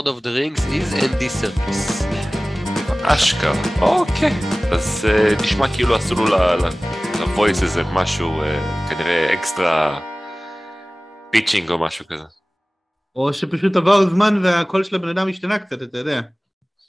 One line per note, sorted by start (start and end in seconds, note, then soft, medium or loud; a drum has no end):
0.57 0.87 G1 loud
0.57 0.67 G3 medium
0.57 0.71 A#3 medium
0.57 0.71 D4 medium
0.57 0.71 G4 medium
0.57 0.71 A#4 loud
0.57 kick loud
0.57 ride medium
0.57 shaker medium
0.69 0.78 G3 medium
0.69 snare soft
0.69 shaker soft
0.79 0.85 F3 medium
0.79 snare soft
0.79 ride medium
0.79 high conga loud
0.91 0.99 G2 loud
0.91 1.03 A#3 medium
0.91 1.03 D4 medium
0.91 1.03 G4 medium
0.91 1.03 A#4 loud
0.91 shaker medium
1.01 1.44 A#3 medium
1.01 snare loud
1.01 clap loud
1.01 ride medium
1.01 shaker medium
1.13 1.30 C5 medium
1.13 kick loud
1.13 shaker soft
1.24 1.44 A#3 medium
1.24 1.44 D4 medium
1.24 1.44 G4 medium
1.24 1.44 A#4 medium
1.24 ride medium
1.34 1.43 G1 medium
1.34 snare soft
1.34 shaker medium
1.45 ride medium
1.45 high conga medium
1.45 shaker medium
1.56 1.98 A#3 medium
1.56 1.98 D4 medium
1.56 1.98 G4 medium
1.56 1.98 A#4 loud
1.56 kick medium
1.56 shaker soft
1.67 1.80 G2 medium
1.67 1.88 G3 medium
1.67 ride medium
1.67 low conga medium
1.78 1.87 F1 medium
1.78 shaker medium
1.89 1.99 A#3 medium
1.89 snare loud
1.89 clap loud
1.89 ride medium
1.89 shaker medium
2.00 2.09 G2 medium
2.00 2.10 G3 loud
2.00 2.13 A#3 medium
2.00 2.13 D4 medium
2.00 2.13 G4 medium
2.00 2.13 A#4 medium
2.00 2.18 D5 medium
2.00 kick medium
2.00 high conga medium
2.00 low conga loud
2.00 shaker soft
2.11 2.28 G1 loud
2.11 2.20 G4 medium
2.11 snare medium
2.11 ride medium
2.22 shaker medium
2.33 2.62 G1 medium
2.33 2.42 G3 medium
2.33 2.46 A#3 loud
2.33 2.46 D4 medium
2.33 2.46 G4 medium
2.33 2.46 A#4 loud
2.33 snare loud
2.33 ride medium
2.33 shaker medium
2.43 2.53 G3 medium
2.43 shaker soft
2.55 2.60 F3 medium
2.55 ride medium
2.55 high conga medium
2.66 2.74 G2 loud
2.66 2.78 A#3 medium
2.66 2.79 D4 medium
2.66 2.78 G4 medium
2.66 2.78 A#4 loud
2.66 shaker medium
2.76 3.20 A#3 medium
2.76 snare loud
2.76 clap loud
2.76 ride medium
2.76 shaker medium
2.88 2.95 C5 medium
2.88 kick medium
2.88 shaker soft
2.98 3.19 A#3 medium
2.98 3.19 D4 medium
2.98 3.19 G4 medium
2.98 3.19 A#4 medium
2.98 3.06 C5 medium
2.98 ride medium
3.10 3.18 G1 medium
3.10 kick medium
3.10 shaker medium
3.21 ride medium
3.21 high conga medium
3.21 shaker medium
3.32 3.40 A#1 loud
3.32 3.73 A#3 medium
3.32 3.73 D4 medium
3.32 3.73 G4 medium
3.32 3.73 A#4 loud
3.32 shaker soft
3.42 3.51 C2 loud
3.42 3.63 G3 medium
3.42 ride medium
3.54 3.62 G1 medium
3.54 snare medium
3.54 shaker medium
3.64 3.74 A#3 medium
3.64 snare loud
3.64 clap loud
3.64 ride medium
3.64 shaker medium
3.75 3.86 G3 loud
3.75 3.88 A#3 medium
3.75 3.88 D4 medium
3.75 3.88 G4 medium
3.75 3.88 A#4 medium
3.75 kick medium
3.75 high conga loud
3.75 shaker soft
3.86 3.96 G4 medium
3.86 snare loud
3.86 ride medium
3.98 ride soft
3.98 shaker medium
4.08 4.37 G1 loud
4.08 4.17 G3 medium
4.08 4.21 A#3 loud
4.08 4.21 D4 medium
4.08 4.21 G4 medium
4.08 4.21 A#4 loud
4.08 kick loud
4.08 ride medium
4.08 shaker medium
4.19 4.28 G3 medium
4.19 snare soft
4.19 shaker soft
4.29 4.35 F3 medium
4.29 snare medium
4.29 ride medium
4.29 high conga loud
4.41 4.50 G2 loud
4.41 4.54 A#3 loud
4.41 4.54 D4 medium
4.41 4.54 G4 medium
4.41 4.54 A#4 loud
4.41 shaker medium
4.51 4.94 A#3 medium
4.51 snare loud
4.51 clap loud
4.51 ride medium
4.51 shaker medium
4.63 4.80 C5 medium
4.63 kick loud
4.63 shaker soft
4.74 4.94 A#3 medium
4.74 4.94 D4 medium
4.74 4.94 G4 medium
4.74 4.94 A#4 medium
4.74 kick medium
4.74 ride medium
4.85 4.93 G1 medium
4.85 snare soft
4.85 shaker medium
4.96 ride medium
4.96 high conga medium
4.96 shaker medium
5.07 5.48 A#3 loud
5.07 5.48 D4 medium
5.07 5.48 G4 medium
5.07 5.48 A#4 loud
5.07 kick medium
5.07 shaker soft
5.17 5.31 G2 medium
5.17 5.38 G3 medium
5.17 ride medium
5.17 low conga medium
5.28 5.37 F1 medium
5.28 5.46 A#4 medium
5.28 shaker medium
5.39 5.49 A#3 medium
5.39 snare loud
5.39 clap loud
5.39 ride medium
5.39 shaker medium
5.50 5.59 G2 medium
5.50 5.61 G3 loud
5.50 5.63 A#3 medium
5.50 5.63 D4 medium
5.50 5.63 G4 medium
5.50 5.63 A#4 medium
5.50 kick medium
5.50 high conga loud
5.50 low conga loud
5.50 shaker soft
5.61 5.78 G1 loud
5.61 5.71 G4 medium
5.61 open hi-hat medium
5.73 shaker medium
5.83 6.12 G1 loud
5.83 5.93 G3 medium
5.83 5.96 A#3 loud
5.83 5.96 D4 medium
5.83 5.96 G4 medium
5.83 5.96 A#4 loud
5.83 kick loud
5.83 ride medium
5.83 shaker medium
5.95 6.04 G3 medium
5.95 shaker soft
6.05 6.11 F3 medium
6.05 ride medium
6.05 high conga loud
6.16 6.24 G2 loud
6.16 6.29 A#3 loud
6.16 6.29 D4 loud
6.16 6.29 G4 medium
6.16 6.29 A#4 loud
6.16 shaker medium
6.27 6.70 A#3 medium
6.27 6.34 G4 medium
6.27 snare loud
6.27 clap loud
6.27 ride medium
6.27 shaker medium
6.38 6.45 G4 medium
6.38 kick loud
6.38 shaker soft
6.49 6.69 A#3 medium
6.49 6.69 D4 medium
6.49 6.69 G4 medium
6.49 6.69 A#4 medium
6.49 ride medium
6.60 6.68 G1 medium
6.60 kick medium
6.60 shaker medium
6.71 ride medium
6.71 high conga medium
6.71 shaker soft
6.82 6.90 A#1 loud
6.82 7.23 A#3 loud
6.82 7.23 D4 medium
6.82 7.23 G4 medium
6.82 7.23 A#4 loud
6.82 shaker soft
6.92 7.13 G3 medium
6.92 ride medium
7.04 7.58 F4 loud
7.04 snare soft
7.04 shaker medium
7.14 7.25 A#3 medium
7.14 snare loud
7.14 clap loud
7.14 ride medium
7.14 shaker medium
7.26 7.36 G3 loud
7.26 7.38 A#3 medium
7.26 7.38 D4 medium
7.26 7.38 G4 medium
7.26 7.38 A#4 medium
7.26 kick medium
7.26 high conga loud
7.26 shaker soft
7.36 7.46 G4 medium
7.36 snare soft
7.36 ride medium
7.47 7.56 F2 medium
7.47 ride soft
7.47 shaker medium
7.57 8.86 G1 loud
7.57 7.79 G3 medium
7.57 11.85 A#3 loud
7.57 11.85 D4 medium
7.57 11.85 G4 medium
7.57 11.85 A#4 loud
7.57 kick loud
7.57 crash medium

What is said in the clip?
Lord of the Rings is Andy Serkis. בבקשה. אשכרה, אוקיי. אז uh, נשמע כאילו עשו לו לוויס איזה משהו, uh, כנראה אקסטרה pitching או משהו כזה. או שפשוט עבר זמן והקול של הבן אדם השתנה קצת, אתה יודע.